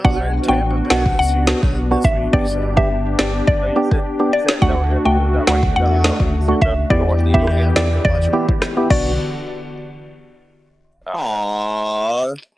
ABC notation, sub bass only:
X:1
M:4/4
L:1/16
Q:1/4=105
K:Bm
V:1 name="Sub bass" clef=bass
B,,,3 A,,,3 B,,,2 C,,3 B,,,3 A,,,2 | G,,,6 G,,,2 G,,,2 z6 | D,,3 C,,3 D,,2 E,,3 D,,3 C,,2 | E,,6 E,,2 E,,2 z4 B,,,2 |
z16 |]